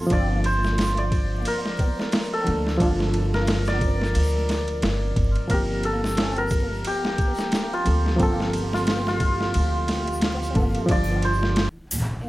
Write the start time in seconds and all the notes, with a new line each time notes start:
Already playing: F3 A#3 C4 F4 A4
0.07 G1 F3, kick, ride
0.12 D4 F4 D5
0.44 C5, ride
0.65 snare
0.78 snare, ride
0.97 D5, ride
1.12 kick, ride
1.45 A#4, ride
1.66 snare
1.79 kick, ride
1.99 snare
2.12 snare, ride
2.33 A4
2.44 D2 F3 A3 D4 A4, ride
2.67 snare
2.77 G1 F3, kick, ride
2.82 D4 F4
3.00 snare
3.14 ride
3.34 A#4, snare
3.47 snare, ride
3.68 D5, snare
3.81 kick, ride
4.02 snare
4.15 D2, ride
4.49 snare, ride
4.68 ride
4.82 G1, snare, ride
5.16 G1, kick, ride
5.36 ride
5.48 G1 F3 A#3 G4 A#4, kick, ride
5.52 C4 G4
5.83 A4, ride
6.04 snare
6.17 snare, ride
6.36 A#4, ride
6.51 kick, ride
6.85 G4, ride
7.05 snare
7.18 kick, ride
7.39 snare
7.52 snare, ride
7.73 F4
7.85 D2 F3 A#3 C4 A4, ride
8.06 snare
8.16 F3 A#3, kick, ride
8.20 G1 C4 A4
8.40 snare
8.53 ride
8.73 F4, snare
8.87 snare, ride
9.07 F4, snare
9.20 kick, ride
9.41 snare
9.54 D2, ride
9.88 snare, ride
10.07 ride
10.21 snare, ride
10.54 G1 F3 A#3 C4 A4, kick, ride
10.75 ride
10.86 G1 F3, kick, ride
10.90 D4 F4 D5
11.22 C5, ride
11.43 snare
11.56 snare, ride